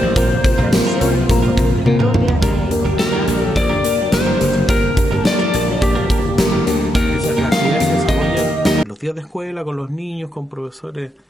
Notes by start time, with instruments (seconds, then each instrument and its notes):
Already playing: analog synth pad D#3 A#3 G4, fm electric piano A#3 D#4 G4 A#4, lead electric guitar C5
0.02 slap bass A1, muted clean electric guitar stroke
0.16 slap bass A#1, analog synth pad C3 F4, clean electric guitar F3 C4 F4 A#4, fm electric piano A#3 C4 F4 A#4, kick, closed hi-hat
0.30 muted clean electric guitar stroke
0.44 fm electric piano A#3 C4 F4 A#4, muted clean electric guitar stroke, kick, closed hi-hat
0.58 slap bass A#1, clean electric guitar F3 C4 F4 A#4
0.72 fm electric piano A#3 C4 F4 A#4, muted clean electric guitar stroke, snare, closed hi-hat, tambourine
0.87 clean electric guitar F3 C4 F4 A#4
1.00 slap bass C2, fm electric piano A#3 C4 F4 A#4, muted clean electric guitar stroke, closed hi-hat
1.15 muted clean electric guitar stroke
1.29 slap bass A#1, fm electric piano A#3 C4 F4 A#4, muted clean electric guitar stroke, kick, closed hi-hat
1.43 clean electric guitar F3 C4 F4 A#4
1.57 slap bass A#1, clean electric guitar F3 C4 F4 A#4, fm electric piano A#3 C4 F4 A#4, kick, closed hi-hat
1.71 muted clean electric guitar stroke
1.85 slap bass A#2, fm electric piano A#3 C4 F4 A#4, muted clean electric guitar stroke, high tom
1.99 clean electric guitar F3 C4 F4 A#4, mid tom
2.14 slap bass A#1, fm electric piano A#3 C4 F4 A#4, muted clean electric guitar stroke, mid tom
2.28 slap bass F#1, muted clean electric guitar stroke, floor tom
2.42 slap bass G1, analog synth pad D3 A#3 G4, clean electric guitar A#3 D4 G4 A#4, fm electric piano A#3 D4 G4 A#4, kick, closed hi-hat
2.56 muted clean electric guitar stroke
2.70 fm electric piano A#3 D4 G4 A#4, muted clean electric guitar stroke, closed hi-hat
2.84 slap bass G1, clean electric guitar A#3 D4 G4 A#4
2.99 fm electric piano A#3 D4 G4 A#4, lead electric guitar A#4, muted clean electric guitar stroke, snare, closed hi-hat
3.13 clean electric guitar A#3 D4 G4 A#4
3.27 slap bass A#1, fm electric piano A#3 D4 G4 A#4, muted clean electric guitar stroke, closed hi-hat
3.41 lead electric guitar A4, muted clean electric guitar stroke
3.55 slap bass A#1, fm electric piano A#3 D4 G4 A#4, lead electric guitar D5, muted clean electric guitar stroke, kick, closed hi-hat
3.69 clean electric guitar A#3 D4 G4 A#4
3.83 fm electric piano A#3 D4 G4 A#4, clean electric guitar A#3 D4 G4 A#4, closed hi-hat
3.98 muted clean electric guitar stroke
4.12 slap bass G1, fm electric piano A#3 D4 G4 A#4, lead electric guitar C5, muted clean electric guitar stroke, snare, closed hi-hat
4.26 clean electric guitar A#3 D4 G4 A#4
4.40 slap bass F#1, fm electric piano A#3 D4 G4 A#4, muted clean electric guitar stroke, closed hi-hat
4.55 muted clean electric guitar stroke
4.68 slap bass G1, fm electric piano A#3 D4 G4 A#4, clean electric guitar A#3 D4 G4 A#4, lead electric guitar A#4, analog synth pad A5, kick, closed hi-hat
4.83 muted clean electric guitar stroke
4.97 fm electric piano A#3 D4 G4 A#4, muted clean electric guitar stroke, kick, closed hi-hat
5.11 slap bass G1, clean electric guitar A#3 D4 G4 A#4
5.25 fm electric piano A#3 D4 G4 A#4, lead electric guitar D5, muted clean electric guitar stroke, snare, closed hi-hat
5.39 clean electric guitar A#3 D4 G4 A#4
5.53 slap bass A#1, fm electric piano A#3 D4 G4 A#4, muted clean electric guitar stroke, closed hi-hat
5.68 muted clean electric guitar stroke
5.81 slap bass A#1, fm electric piano A#3 D4 G4 A#4, lead electric guitar G4, muted clean electric guitar stroke, kick, closed hi-hat
5.95 clean electric guitar A#3 D4 G4 A#4
6.09 clean electric guitar A#3 D4 G4 A#4, fm electric piano A#3 D4 G4 A#4, kick, closed hi-hat
6.24 muted clean electric guitar stroke
6.38 slap bass G1, fm electric piano A#3 D4 G4 A#4, muted clean electric guitar stroke, snare, closed hi-hat
6.52 clean electric guitar A#3 D4 G4 A#4
6.66 slap bass D2, fm electric piano A#3 D4 G4 A#4, muted clean electric guitar stroke, closed hi-hat
6.80 muted clean electric guitar stroke
6.95 slap bass D#2, analog synth pad D#3 G4, clean electric guitar A#3 D#4 G4 A#4, fm electric piano A#3 D#4 G4 A#4, lead electric guitar A#4, kick, closed hi-hat
7.09 muted clean electric guitar stroke
7.23 fm electric piano A#3 D#4 G4 A#4, muted clean electric guitar stroke, closed hi-hat
7.37 slap bass D#2, clean electric guitar A#3 D#4 G4 A#4
7.51 fm electric piano A#3 D#4 G4 A#4, lead electric guitar F5, muted clean electric guitar stroke, snare, closed hi-hat
7.65 clean electric guitar A#3 D#4 G4 A#4
7.80 slap bass F2, fm electric piano A#3 D#4 G4 A#4, muted clean electric guitar stroke, closed hi-hat
7.94 muted clean electric guitar stroke
8.08 slap bass F2, fm electric piano A#3 D#4 G4 A#4, lead electric guitar D#5, muted clean electric guitar stroke, kick, closed hi-hat
8.22 clean electric guitar A#3 D#4 G4 A#4
8.36 clean electric guitar A#3 D#4 G4 A#4, fm electric piano A#3 D#4 G4 A#4, closed hi-hat
8.50 muted clean electric guitar stroke
8.65 slap bass D#2, fm electric piano A#3 D#4 G4 A#4, lead electric guitar D#5, muted clean electric guitar stroke, snare, closed hi-hat
8.79 clean electric guitar D#4 G4 A#4